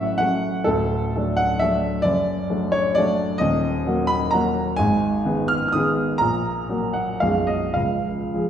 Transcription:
0.00 0.63 A1 medium
0.00 0.63 A2 medium
0.00 0.16 F#3 soft
0.00 0.16 A3 soft
0.00 0.16 C#4 medium
0.00 0.19 E5 medium
0.00 0.18 F#5 loud
0.18 0.64 F#3 medium
0.18 0.64 A3 medium
0.18 0.64 C#4 medium
0.18 0.66 F#5 loud
0.64 2.01 D1 medium
0.64 2.01 D2 medium
0.64 1.38 A4 medium
1.16 1.57 F#3 medium
1.16 1.58 A3 soft
1.16 1.58 D4 medium
1.37 1.60 F#5 loud
1.59 2.01 F#3 medium
1.59 2.01 A3 medium
1.59 2.01 D4 medium
1.59 2.04 E5 loud
2.02 3.37 F#1 medium
2.02 3.37 F#2 medium
2.02 2.73 D5 loud
2.50 2.93 F#3 medium
2.50 2.93 A3 medium
2.50 2.93 D4 medium
2.72 2.96 C#5 loud
2.95 3.37 F#3 medium
2.95 3.37 A3 medium
2.95 3.37 D4 medium
2.95 3.40 D5 loud
3.38 4.74 D#1 medium
3.38 4.74 D#2 medium
3.38 4.09 D#5 loud
3.86 4.29 F#3 medium
3.86 4.30 A#3 medium
3.86 4.30 F#4 medium
4.07 4.32 B5 loud
4.31 4.74 F#3 medium
4.31 4.74 A#3 medium
4.31 4.75 F#4 medium
4.31 4.77 A#5 loud
4.76 6.16 G#1 medium
4.76 6.16 G#2 medium
4.76 5.49 G#5 loud
5.25 5.70 D#3 medium
5.25 5.70 B3 medium
5.25 5.71 G#4 medium
5.48 5.66 F6 loud
5.68 5.74 F6 medium
5.73 6.16 D#3 medium
5.73 6.16 B3 medium
5.73 6.16 G#4 medium
5.73 6.19 D#6 loud
6.18 7.20 A#1 medium
6.18 7.20 A#2 medium
6.18 6.95 A#5 loud
6.69 7.19 F#3 soft
6.69 7.19 A#3 soft
6.69 7.19 F#4 medium
6.93 7.21 F#5 medium
7.20 7.76 B0 medium
7.20 7.76 B1 medium
7.20 7.73 F#3 soft
7.20 7.74 G#3 soft
7.20 7.74 G#4 soft
7.20 7.48 F5 medium
7.47 7.76 D#5 medium
7.74 8.50 C#1 medium
7.74 8.50 C#2 medium
7.74 8.50 F5 medium
8.34 8.50 F3 soft
8.34 8.50 G#3 soft
8.34 8.50 G#4 soft

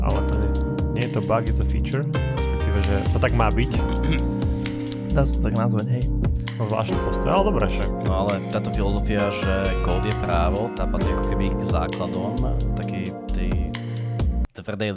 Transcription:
0.00 0.12 A#1 medium
0.00 1.88 A#3 medium
0.06 3.68 C3 medium
0.06 3.70 D#3 medium
0.06 3.69 G3 medium
0.06 closed hi-hat medium
0.11 0.63 C2 loud
0.11 3.70 D4 medium
0.11 3.71 D#4 medium
0.15 3.72 A#4 medium
0.33 closed hi-hat soft
0.55 closed hi-hat medium
0.79 0.88 C2 soft
0.79 kick medium
0.79 closed hi-hat soft
1.01 finger snap loud
1.01 closed hi-hat medium
1.23 closed hi-hat soft
1.47 1.82 C2 medium
1.47 closed hi-hat medium
1.70 closed hi-hat medium
1.92 3.72 C4 medium
1.92 closed hi-hat medium
2.15 2.33 C3 medium
2.15 2.37 A4 medium
2.15 2.36 C5 medium
2.15 kick medium
2.15 closed hi-hat soft
2.37 2.55 C2 medium
2.37 2.59 G4 medium
2.37 2.59 A#4 medium
2.37 closed hi-hat medium
2.60 2.96 D#2 medium
2.60 3.70 D#4 medium
2.60 3.70 G4 medium
2.83 finger snap loud
2.83 closed hi-hat medium
3.05 3.23 F2 medium
3.05 kick medium
3.05 closed hi-hat medium
3.28 3.64 A1 loud
3.28 closed hi-hat medium
3.40 closed hi-hat medium
3.51 closed hi-hat medium
3.63 closed hi-hat medium
3.70 6.86 A#2 medium
3.70 14.45 A#2 medium
3.70 6.87 G3 medium
3.70 6.89 G3 medium
3.70 6.89 D4 medium
3.70 closed hi-hat medium
3.74 4.27 A#1 loud
3.74 6.88 C4 medium
3.74 6.90 D4 medium
3.74 kick loud
3.79 6.91 A#4 medium
3.96 closed hi-hat soft
4.19 closed hi-hat medium
4.42 4.51 A#1 soft
4.42 kick medium
4.42 closed hi-hat soft
4.65 finger snap loud
4.65 closed hi-hat medium
4.87 closed hi-hat soft
5.10 5.46 A#1 medium
5.10 closed hi-hat medium
5.33 closed hi-hat medium
5.56 closed hi-hat medium
5.79 closed hi-hat soft
6.02 6.37 G1 medium
6.02 closed hi-hat medium
6.25 kick medium
6.47 finger snap loud
6.47 closed hi-hat medium
6.70 closed hi-hat medium
6.89 7.28 F#1 loud
6.89 10.50 F#3 medium
6.89 10.97 G#3 medium
6.89 14.45 A#3 medium
6.89 10.51 C#4 medium
6.89 10.52 F4 medium
6.89 14.45 F5 medium
6.89 kick loud
6.93 10.53 G#4 medium
6.93 10.53 A#4 medium
6.93 closed hi-hat medium
6.98 10.54 C5 medium
7.38 7.91 F#1 loud
7.38 closed hi-hat medium
7.60 closed hi-hat soft
7.83 closed hi-hat medium
8.06 8.15 G#1 soft
8.06 kick medium
8.06 closed hi-hat soft
8.28 finger snap loud
8.28 closed hi-hat medium
8.50 closed hi-hat soft
8.74 9.09 G#1 loud
8.74 closed hi-hat medium
8.97 closed hi-hat medium
9.19 9.41 G#4 medium
9.19 9.41 C5 medium
9.19 closed hi-hat medium
9.42 9.63 A#4 medium
9.42 9.64 C#5 medium
9.42 kick medium
9.42 closed hi-hat medium
9.65 10.00 G#1 medium
9.65 9.86 F#4 medium
9.65 9.86 A#4 medium
9.65 closed hi-hat medium
9.88 10.97 D#4 medium
9.88 10.97 F#4 medium
10.10 10.19 C2 soft
10.10 finger snap loud
10.10 closed hi-hat medium
10.33 10.51 C2 medium
10.33 closed hi-hat medium
10.56 closed hi-hat medium
10.78 10.96 F1 medium
10.97 11.54 G1 loud
10.97 14.45 G3 medium
10.97 14.45 D4 medium
10.97 14.45 F4 medium
10.97 kick loud
10.97 closed hi-hat medium
11.03 14.45 A4 medium
11.03 14.45 A#4 medium
11.03 14.45 C5 medium
11.23 closed hi-hat soft
11.46 closed hi-hat medium
11.69 11.79 G1 soft
11.69 kick medium
11.69 closed hi-hat soft
11.92 finger snap loud
11.92 closed hi-hat medium
12.14 closed hi-hat soft
12.37 12.73 G1 loud
12.37 closed hi-hat medium
12.60 closed hi-hat medium
12.83 closed hi-hat medium
13.06 closed hi-hat soft
13.28 13.64 F1 medium
13.28 closed hi-hat medium
13.52 kick medium
13.74 finger snap loud
13.74 closed hi-hat medium
13.97 closed hi-hat medium
14.20 14.45 A#1 medium
14.20 kick loud
14.20 closed hi-hat medium

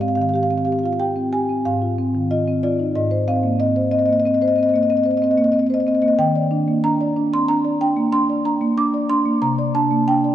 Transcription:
0.00 1.60 G#2 medium
0.00 0.28 C4 medium
0.00 0.11 G4 medium
0.00 0.08 F5 medium
0.08 0.15 F5 medium
0.15 0.44 D#3 medium
0.15 0.22 F5 medium
0.22 0.29 F5 medium
0.29 0.35 F5 medium
0.34 0.60 G4 medium
0.34 0.43 F5 medium
0.43 0.50 F5 medium
0.50 0.77 C4 medium
0.50 0.58 F5 medium
0.58 0.65 F5 medium
0.65 0.93 G4 medium
0.65 0.72 F5 medium
0.72 0.79 F5 medium
0.79 0.86 F5 medium
0.83 1.00 F4 medium
0.83 0.93 F5 medium
0.93 0.96 F5 medium
1.00 1.26 G4 medium
1.00 1.31 G5 medium
1.16 1.42 C4 medium
1.32 1.58 G4 medium
1.32 1.64 G#5 medium
1.49 1.65 C4 medium
1.65 2.92 G#2 medium
1.65 2.28 F5 medium
1.82 2.08 F4 soft
1.98 2.24 C4 medium
2.15 2.40 D#3 medium
2.31 2.57 F4 medium
2.31 2.62 D#5 medium
2.47 2.73 C4 medium
2.63 2.89 F4 medium
2.63 2.94 D5 medium
2.79 2.95 D#4 soft
2.95 6.15 G#2 medium
2.95 3.26 D#5 medium
3.11 3.37 C5 medium
3.28 3.53 C4 medium
3.28 3.58 F5 medium
3.43 3.69 A#3 medium
3.59 3.85 C4 medium
3.59 3.90 D#5 medium
3.76 4.02 C5 medium
3.91 4.18 C4 medium
3.91 3.99 D#5 medium
3.99 4.06 D#5 medium
4.06 4.25 A#3 medium
4.06 4.13 D#5 medium
4.13 4.20 D#5 medium
4.20 4.27 D#5 medium
4.25 4.51 C4 medium
4.25 4.34 D#5 medium
4.34 4.41 D#5 medium
4.41 4.67 C5 medium
4.41 4.48 D#5 medium
4.48 4.56 D#5 medium
4.56 4.83 C4 medium
4.56 4.63 D#5 medium
4.63 4.69 D#5 medium
4.69 4.76 D#5 medium
4.74 4.99 A#3 medium
4.74 4.83 D#5 medium
4.83 4.90 D#5 medium
4.90 5.15 C4 medium
4.90 4.97 D#5 medium
4.97 5.04 D#5 medium
5.04 5.31 C5 medium
5.04 5.11 D#5 medium
5.11 5.17 D#5 medium
5.17 5.24 D#5 medium
5.22 5.47 C4 medium
5.22 5.31 D#5 medium
5.31 5.38 D#5 medium
5.37 5.63 A#3 medium
5.37 5.44 D#5 medium
5.44 5.52 D#5 medium
5.52 5.79 C4 medium
5.52 5.59 D#5 medium
5.59 5.67 D#5 medium
5.67 5.96 C5 medium
5.67 5.74 D#5 medium
5.74 5.80 D#5 medium
5.80 5.88 D#5 medium
5.87 6.12 C4 medium
5.87 5.95 D#5 medium
5.95 6.02 D#5 medium
6.02 6.19 A#3 medium
6.02 6.08 D#5 medium
6.08 6.14 D#5 medium
6.19 9.38 D#3 medium
6.19 6.81 G5 loud
6.36 6.61 D5 medium
6.51 6.77 D4 medium
6.68 6.93 A#3 medium
6.84 7.09 D4 medium
6.84 7.30 A#5 loud
7.01 7.26 D5 medium
7.16 7.42 D4 medium
7.33 7.48 C4 medium
7.33 7.49 C6 loud
7.48 7.74 D4 medium
7.48 7.79 A#5 loud
7.65 7.90 D5 medium
7.81 8.06 D4 medium
7.81 8.12 G5 loud
7.97 8.22 A#3 medium
8.12 8.38 D4 medium
8.12 8.44 C6 loud
8.30 8.55 D5 medium
8.45 8.71 D4 medium
8.45 8.76 A#5 medium
8.61 8.87 A#3 medium
8.77 9.03 D4 medium
8.77 9.08 D6 loud
8.94 9.19 D5 medium
9.09 9.35 D4 medium
9.09 9.40 C6 loud
9.25 9.42 A#3 medium
9.42 10.35 C3 medium
9.42 9.73 A#5 loud
9.58 9.84 D5 medium
9.74 10.01 D4 medium
9.74 10.06 A5 loud
9.91 10.17 A#3 medium
10.08 10.34 D4 medium
10.08 10.35 G5 loud
10.24 10.35 D5 medium

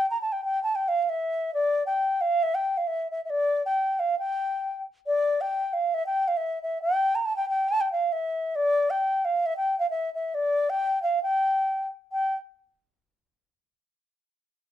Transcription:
0.10 0.20 A#5 medium
0.22 0.34 A5 medium
0.32 0.44 G5 medium
0.45 0.63 G5 loud
0.63 0.77 A5 loud
0.75 0.90 G5 medium
0.88 1.02 F5 loud
1.02 1.11 F5 medium
1.09 1.54 E5 medium
1.54 1.86 D5 loud
1.86 2.23 G5 medium
2.21 2.44 F5 medium
2.43 2.56 E5 loud
2.55 2.79 G5 medium
2.77 2.89 F5 medium
2.87 3.11 E5 medium
3.11 3.23 E5 medium
3.25 3.31 E5 medium
3.30 3.64 D5 loud
3.66 4.01 G5 medium
3.99 4.18 F5 medium
4.19 4.82 G5 loud
5.07 5.42 D5 loud
5.41 5.75 G5 medium
5.73 5.96 F5 medium
5.94 6.06 E5 loud
6.06 6.29 G5 loud
6.28 6.39 F5 medium
6.37 6.62 E5 medium
6.63 6.81 E5 medium
6.82 7.17 G5 loud
7.15 7.27 A#5 medium
7.26 7.36 A5 loud
7.37 7.48 G5 loud
7.50 7.70 G5 loud
7.68 7.82 A5 loud
7.81 7.91 G5 medium
7.92 8.14 F5 medium
8.12 8.57 E5 loud
8.56 8.92 D5 loud
8.90 9.26 G5 loud
9.25 9.47 F5 medium
9.46 9.56 E5 loud
9.57 9.78 G5 loud
9.79 9.89 F5 medium
9.90 10.13 E5 medium
10.14 10.36 E5 medium
10.34 10.71 D5 loud
10.70 11.02 G5 loud
11.02 11.22 F5 medium
11.23 11.87 G5 loud
12.12 12.34 G5 medium

